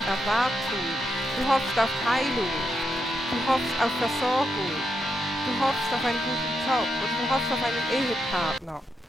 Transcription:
0.01 0.66 C3 loud
0.01 0.68 G3 medium
0.01 0.68 C4 medium
0.67 0.99 C3 medium
0.67 1.01 G3 medium
0.67 1.01 C4 medium
1.01 1.66 C3 loud
1.01 1.68 G3 loud
1.01 1.68 C4 loud
1.68 1.99 C3 medium
1.68 2.02 G3 medium
1.68 2.00 C4 medium
2.01 2.67 E2 loud
2.01 2.68 B2 medium
2.01 2.68 E3 loud
2.68 3.00 E2 medium
2.68 3.01 B2 medium
2.68 3.01 E3 medium
3.01 3.67 E2 loud
3.01 3.68 B2 loud
3.01 3.68 E3 loud
3.68 3.99 E2 medium
3.68 3.99 B2 medium
3.68 4.00 E3 medium
4.01 4.66 G2 loud
4.01 4.67 D3 loud
4.01 4.68 G3 loud
4.67 5.00 G2 medium
4.67 5.01 D3 medium
4.67 5.02 G3 medium
5.01 5.66 G2 medium
5.01 5.67 D3 loud
5.01 5.68 G3 loud
5.67 5.98 G2 medium
5.67 5.99 D3 medium
5.67 6.01 G3 medium
6.00 6.65 D#3 medium
6.00 6.66 A#3 loud
6.00 6.68 D#4 loud
6.67 6.99 D#3 medium
6.67 6.99 A#3 medium
6.67 7.00 D#4 medium
7.00 7.65 D#3 medium
7.00 7.66 A#3 medium
7.00 7.66 D#4 loud
7.66 7.98 D#3 medium
7.66 7.98 A#3 medium
7.66 7.98 D#4 medium
8.00 8.58 C3 medium
8.00 8.58 G3 loud
8.00 8.58 C4 loud

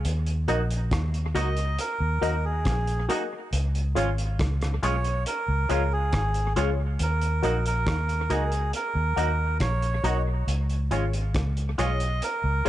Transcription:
0.05 0.46 D#2 loud
0.05 closed hi-hat medium
0.26 closed hi-hat soft
0.48 0.90 A#1 medium
0.48 0.60 A#3 medium
0.48 0.61 D#4 medium
0.48 0.69 F#4 medium
0.48 0.61 F#4 medium
0.48 0.70 A#4 medium
0.48 0.70 D#5 loud
0.48 closed hi-hat medium
0.71 closed hi-hat medium
0.91 1.33 D#2 medium
0.91 kick loud
0.91 cross-stick loud
0.91 closed hi-hat medium
1.14 closed hi-hat soft
1.35 1.76 C#2 medium
1.35 1.47 A#3 medium
1.35 1.48 D#4 loud
1.35 1.56 F#4 loud
1.35 1.48 F#4 loud
1.35 1.56 A#4 medium
1.35 1.80 D#5 loud
1.35 1.57 D#5 loud
1.35 closed hi-hat medium
1.57 closed hi-hat medium
1.79 2.22 A#4 medium
1.79 closed hi-hat medium
2.00 2.21 D#2 medium
2.21 2.63 D#2 medium
2.21 2.34 A#3 medium
2.21 2.34 D#4 medium
2.21 2.43 F#4 medium
2.21 2.35 F#4 medium
2.21 2.43 A#4 medium
2.21 2.45 A#4 medium
2.21 2.44 D#5 loud
2.21 closed hi-hat medium
2.45 3.06 G#4 medium
2.65 3.07 A#1 medium
2.65 kick medium
2.65 cross-stick medium
2.65 closed hi-hat medium
2.87 closed hi-hat soft
3.09 3.21 A#3 medium
3.09 3.22 D#4 medium
3.09 3.30 F#4 medium
3.09 3.22 F#4 loud
3.09 3.30 A#4 medium
3.09 3.31 D#5 medium
3.09 closed hi-hat medium
3.53 3.94 C#2 loud
3.53 closed hi-hat medium
3.75 closed hi-hat soft
3.95 4.37 G#1 medium
3.95 4.08 G#3 medium
3.95 4.08 C#4 medium
3.95 4.17 F4 medium
3.95 4.09 F4 loud
3.95 4.17 G#4 medium
3.95 4.17 C#5 medium
3.95 closed hi-hat medium
4.18 closed hi-hat medium
4.39 4.81 C#2 medium
4.39 kick loud
4.39 cross-stick loud
4.39 closed hi-hat medium
4.62 cross-stick medium
4.62 closed hi-hat soft
4.83 5.24 B1 medium
4.83 4.95 G#3 medium
4.83 4.95 C#4 medium
4.83 5.04 F4 loud
4.83 4.96 F4 medium
4.83 5.04 G#4 medium
4.83 5.04 C#5 loud
4.83 5.24 C#5 loud
4.83 closed hi-hat medium
5.04 closed hi-hat soft
5.26 5.69 A#4 medium
5.26 closed hi-hat medium
5.48 5.69 C#2 medium
5.69 6.11 C#2 medium
5.69 5.82 G#3 medium
5.69 5.82 C#4 medium
5.69 5.91 F4 medium
5.69 5.82 F4 medium
5.69 5.91 G#4 medium
5.69 5.93 A#4 medium
5.69 5.91 C#5 medium
5.69 closed hi-hat medium
5.92 6.53 G#4 medium
6.13 6.54 G#1 medium
6.13 kick loud
6.13 cross-stick loud
6.13 closed hi-hat medium
6.34 closed hi-hat soft
6.56 6.98 C#2 medium
6.56 6.69 G#3 medium
6.56 6.69 C#4 loud
6.56 6.78 F4 loud
6.56 6.69 F4 loud
6.56 6.78 G#4 medium
6.56 6.78 C#5 loud
6.56 closed hi-hat medium
6.99 7.41 D#2 loud
6.99 7.65 A#4 medium
6.99 closed hi-hat medium
7.22 closed hi-hat soft
7.43 7.85 A#1 medium
7.43 7.56 A#3 medium
7.43 7.56 D#4 medium
7.43 7.64 F#4 medium
7.43 7.56 F#4 medium
7.43 7.65 A#4 medium
7.43 7.65 D#5 medium
7.43 closed hi-hat medium
7.66 8.33 A#4 loud
7.66 closed hi-hat medium
7.87 8.28 D#2 medium
7.87 kick loud
7.87 cross-stick loud
7.87 closed hi-hat medium
8.09 closed hi-hat soft
8.30 8.71 C#2 medium
8.30 8.42 A#3 medium
8.30 8.43 D#4 medium
8.30 8.51 F#4 loud
8.30 8.43 F#4 medium
8.30 8.72 G#4 medium
8.30 8.52 A#4 medium
8.30 8.52 D#5 loud
8.30 closed hi-hat medium
8.52 closed hi-hat medium
8.73 9.58 A#4 medium
8.73 closed hi-hat medium
8.95 9.16 D#2 medium
9.16 9.58 D#2 medium
9.16 9.29 A#3 medium
9.16 9.30 D#4 medium
9.16 9.38 F#4 medium
9.16 9.30 F#4 medium
9.16 9.38 A#4 medium
9.16 9.39 D#5 loud
9.16 closed hi-hat medium
9.60 10.02 A#1 medium
9.60 10.22 C#5 loud
9.60 kick loud
9.60 cross-stick medium
9.60 closed hi-hat medium
9.82 closed hi-hat soft
10.04 10.45 B1 medium
10.04 10.16 A#3 medium
10.04 10.17 D#4 medium
10.04 10.25 F#4 loud
10.04 10.17 F#4 loud
10.04 10.26 A#4 medium
10.04 10.26 D#5 loud
10.04 closed hi-hat medium
10.47 10.89 C#2 loud
10.47 closed hi-hat medium
10.70 closed hi-hat soft
10.91 11.32 G#1 medium
10.91 11.03 G#3 medium
10.91 11.04 C#4 medium
10.91 11.12 F4 medium
10.91 11.04 F4 medium
10.91 11.13 G#4 medium
10.91 11.13 C#5 loud
10.91 closed hi-hat medium
11.13 closed hi-hat medium
11.34 11.76 C#2 medium
11.34 kick loud
11.34 cross-stick loud
11.34 closed hi-hat medium
11.57 closed hi-hat soft
11.78 12.20 B1 medium
11.78 11.90 G#3 medium
11.78 11.91 C#4 medium
11.78 12.00 F4 loud
11.78 11.91 F4 medium
11.78 12.00 G#4 medium
11.78 12.00 C#5 loud
11.78 12.24 D#5 loud
11.78 closed hi-hat medium
12.00 closed hi-hat medium
12.22 12.69 A#4 medium
12.22 closed hi-hat medium
12.44 12.64 C#2 medium
12.65 12.69 G#3 medium
12.65 12.69 F4 medium
12.65 12.69 G#4 medium
12.65 closed hi-hat medium

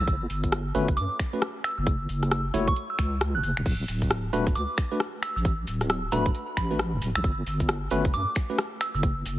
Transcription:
0.07 0.27 G1 loud
0.07 0.16 E6 medium
0.07 kick loud
0.07 closed hi-hat medium
0.30 0.72 G1 medium
0.30 open hi-hat loud
0.44 kick medium
0.44 closed hi-hat medium
0.52 cross-stick loud
0.52 closed hi-hat medium
0.75 0.99 G1 medium
0.75 0.87 A3 loud
0.75 0.87 C#4 medium
0.75 0.87 F#4 medium
0.75 0.87 B4 loud
0.75 open hi-hat loud
0.88 kick loud
0.88 closed hi-hat soft
0.97 1.08 G2 medium
0.97 1.11 D6 medium
0.97 closed hi-hat medium
1.19 finger snap medium
1.19 kick loud
1.19 open hi-hat loud
1.33 1.41 A3 medium
1.33 1.41 C#4 medium
1.33 1.41 F#4 medium
1.33 1.41 B4 medium
1.42 cross-stick loud
1.42 closed hi-hat medium
1.64 1.73 E6 medium
1.64 finger snap medium
1.64 open hi-hat loud
1.78 2.06 F#1 loud
1.78 1.84 E6 medium
1.87 kick loud
1.87 closed hi-hat medium
2.09 2.51 F#1 medium
2.09 open hi-hat loud
2.23 cross-stick medium
2.23 closed hi-hat medium
2.31 2.46 E6 medium
2.31 cross-stick loud
2.31 closed hi-hat medium
2.54 2.73 F#1 medium
2.54 2.66 A3 loud
2.54 2.66 E4 medium
2.54 2.66 F#4 medium
2.54 2.66 C#5 loud
2.54 open hi-hat loud
2.68 2.78 C#6 loud
2.68 kick loud
2.68 closed hi-hat soft
2.76 closed hi-hat medium
2.90 2.96 E6 medium
2.99 3.36 C#2 medium
2.99 finger snap medium
2.99 kick medium
2.99 open hi-hat loud
3.21 cross-stick loud
3.21 closed hi-hat medium
3.35 3.42 F#1 loud
3.35 3.40 F#6 medium
3.43 3.55 F#1 medium
3.43 3.52 F#6 medium
3.43 open hi-hat loud
3.57 3.64 E1 medium
3.57 finger snap medium
3.65 3.85 D1 loud
3.65 kick loud
3.65 closed hi-hat medium
3.65 crash medium
3.65 maracas soft
3.88 4.30 D1 medium
3.88 open hi-hat loud
3.88 maracas loud
4.02 kick medium
4.02 closed hi-hat medium
4.02 maracas soft
4.11 cross-stick loud
4.11 closed hi-hat medium
4.11 maracas soft
4.33 4.57 D1 medium
4.33 4.45 A3 loud
4.33 4.45 D4 medium
4.33 4.45 F#4 medium
4.33 4.45 B4 loud
4.33 open hi-hat loud
4.33 maracas medium
4.47 kick loud
4.47 closed hi-hat soft
4.47 maracas medium
4.55 4.66 D2 medium
4.55 4.70 D6 medium
4.55 closed hi-hat medium
4.55 maracas soft
4.77 finger snap medium
4.77 kick loud
4.77 open hi-hat loud
4.77 maracas medium
4.92 4.99 A3 medium
4.92 4.99 D4 medium
4.92 4.99 F#4 medium
4.92 4.99 B4 medium
4.92 maracas medium
5.00 cross-stick loud
5.00 closed hi-hat medium
5.00 maracas soft
5.23 5.31 E6 medium
5.23 finger snap medium
5.23 open hi-hat loud
5.23 maracas medium
5.36 5.65 A1 loud
5.36 5.42 E6 medium
5.36 maracas medium
5.45 kick loud
5.45 closed hi-hat medium
5.45 maracas soft
5.67 6.09 D1 medium
5.67 open hi-hat loud
5.67 maracas loud
5.81 cross-stick medium
5.81 closed hi-hat medium
5.81 maracas medium
5.90 6.04 E6 medium
5.90 cross-stick loud
5.90 closed hi-hat medium
5.90 maracas soft
6.12 6.31 D1 loud
6.12 6.24 A3 loud
6.12 6.24 D4 medium
6.12 6.24 F#4 medium
6.12 6.24 B4 loud
6.12 6.27 B5 medium
6.12 open hi-hat loud
6.12 maracas loud
6.25 kick loud
6.25 closed hi-hat soft
6.25 maracas medium
6.35 closed hi-hat medium
6.35 maracas soft
6.57 6.95 A1 medium
6.57 6.71 B5 medium
6.57 finger snap medium
6.57 kick medium
6.57 open hi-hat loud
6.57 maracas loud
6.71 6.78 A3 medium
6.71 6.78 D4 medium
6.71 6.78 F#4 medium
6.71 6.78 B4 medium
6.71 maracas medium
6.79 cross-stick loud
6.79 closed hi-hat medium
6.79 maracas soft
6.93 7.00 D1 loud
7.02 7.13 D1 medium
7.02 open hi-hat loud
7.02 maracas loud
7.15 7.22 B1 medium
7.15 7.21 E6 medium
7.15 finger snap medium
7.15 maracas medium
7.24 7.43 G1 loud
7.24 7.33 E6 medium
7.24 kick loud
7.24 closed hi-hat medium
7.24 maracas soft
7.46 7.89 G1 medium
7.46 open hi-hat loud
7.46 maracas medium
7.60 kick medium
7.60 closed hi-hat medium
7.60 maracas medium
7.69 cross-stick loud
7.69 closed hi-hat medium
7.69 maracas soft
7.91 8.15 G1 medium
7.91 8.03 A3 loud
7.91 8.03 C#4 medium
7.91 8.03 F#4 medium
7.91 8.03 B4 loud
7.91 open hi-hat loud
7.91 maracas loud
8.05 kick loud
8.05 closed hi-hat soft
8.05 maracas medium
8.14 8.25 G2 medium
8.14 8.28 D6 medium
8.14 closed hi-hat medium
8.14 maracas soft
8.35 finger snap medium
8.35 kick loud
8.35 open hi-hat loud
8.35 maracas loud
8.49 8.57 A3 medium
8.49 8.57 C#4 medium
8.49 8.57 F#4 medium
8.49 8.57 B4 medium
8.49 maracas medium
8.58 cross-stick loud
8.58 closed hi-hat medium
8.58 maracas soft
8.81 8.90 E6 medium
8.81 finger snap medium
8.81 open hi-hat loud
8.81 maracas loud
8.95 9.23 F#1 loud
8.95 9.00 E6 medium
8.95 maracas medium
9.03 kick loud
9.03 closed hi-hat medium
9.03 maracas soft
9.26 9.39 F#1 medium
9.26 open hi-hat loud
9.26 maracas medium

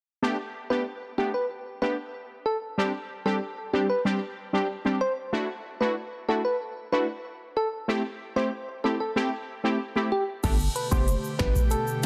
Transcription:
0.22 0.37 A3 medium
0.22 0.37 B3 medium
0.22 0.37 D4 medium
0.22 0.37 G4 loud
0.70 0.85 A3 medium
0.70 0.85 B3 medium
0.70 0.85 D4 medium
0.70 0.85 G4 medium
0.70 0.82 B4 medium
1.18 1.32 A3 medium
1.18 1.32 B3 medium
1.18 1.33 D4 medium
1.18 1.30 G4 medium
1.18 1.33 G4 medium
1.34 1.46 B4 medium
1.82 1.96 A3 medium
1.82 1.96 B3 medium
1.82 1.96 D4 medium
1.82 1.97 G4 medium
1.82 1.94 B4 medium
2.46 2.57 A4 medium
2.78 2.92 G3 medium
2.78 2.92 C4 medium
2.78 2.92 D4 medium
2.78 2.92 G4 loud
3.25 3.40 G3 medium
3.25 3.40 C4 medium
3.25 3.40 D4 medium
3.25 3.40 G4 medium
3.25 3.37 A4 medium
3.73 3.88 G3 medium
3.73 3.88 C4 medium
3.73 3.88 D4 medium
3.73 3.85 G4 medium
3.73 3.88 G4 medium
3.90 4.01 B4 medium
4.05 4.20 G3 medium
4.05 4.20 C4 medium
4.05 4.20 D4 medium
4.05 4.20 G4 loud
4.53 4.67 G3 medium
4.53 4.68 C4 medium
4.53 4.68 D4 medium
4.53 4.68 G4 medium
4.85 4.99 G3 medium
4.85 4.99 C4 medium
4.85 5.00 D4 medium
4.85 5.00 G4 medium
5.01 5.13 C5 medium
5.33 5.47 A3 medium
5.33 5.47 D4 medium
5.33 5.47 E4 medium
5.33 5.47 F#4 loud
5.81 5.95 A3 medium
5.81 5.95 D4 medium
5.81 5.95 E4 medium
5.81 5.95 F#4 medium
5.81 5.92 B4 medium
6.28 6.43 A3 medium
6.28 6.43 D4 medium
6.28 6.43 E4 medium
6.28 6.43 F#4 medium
6.28 6.40 A4 medium
6.45 6.56 B4 medium
6.92 7.07 A3 medium
6.92 7.07 D4 medium
6.92 7.07 E4 medium
6.92 7.07 F#4 medium
6.92 7.04 B4 medium
7.57 7.68 A4 medium
7.88 8.03 A3 medium
7.88 8.03 C4 medium
7.88 8.03 E4 medium
7.88 8.03 G4 loud
8.36 8.50 A3 medium
8.36 8.51 C4 medium
8.36 8.51 E4 medium
8.36 8.51 G4 medium
8.36 8.48 C5 medium
8.84 8.98 A3 medium
8.84 8.99 C4 medium
8.84 8.99 E4 medium
8.84 8.99 G4 medium
8.84 8.96 A4 medium
9.00 9.12 A4 medium
9.16 9.30 A3 medium
9.16 9.30 C4 medium
9.16 9.30 E4 medium
9.16 9.31 G4 loud
9.64 9.78 A3 medium
9.64 9.78 C4 medium
9.64 9.78 E4 medium
9.64 9.78 G4 medium
9.96 10.10 A3 medium
9.96 10.10 C4 medium
9.96 10.10 E4 medium
9.96 10.10 G4 medium
10.12 10.24 G4 medium
10.43 10.68 G1 loud
10.43 12.05 B2 medium
10.43 12.05 D3 medium
10.43 10.58 A3 loud
10.43 12.05 A3 medium
10.43 10.58 B3 medium
10.43 10.58 D4 medium
10.43 12.05 G4 medium
10.43 10.58 G4 loud
10.43 10.55 A4 loud
10.43 kick loud
10.43 closed hi-hat medium
10.43 crash loud
10.43 shaker medium
10.60 shaker soft
10.76 10.87 B4 medium
10.76 closed hi-hat medium
10.91 11.16 F#1 medium
10.91 11.06 A3 medium
10.91 11.06 B3 medium
10.91 11.06 D4 medium
10.91 11.06 G4 medium
10.91 11.15 C5 medium
10.91 kick medium
10.91 shaker medium
11.08 closed hi-hat medium
11.08 shaker medium
11.24 shaker medium
11.39 11.52 G1 loud
11.39 11.54 A3 medium
11.39 11.54 B3 medium
11.39 11.54 D4 medium
11.39 11.54 G4 medium
11.39 11.63 B4 medium
11.39 finger snap medium
11.39 kick medium
11.39 snare loud
11.39 closed hi-hat medium
11.56 kick medium
11.56 shaker medium
11.71 12.05 A4 loud
11.71 closed hi-hat medium
11.71 shaker medium
11.87 shaker soft

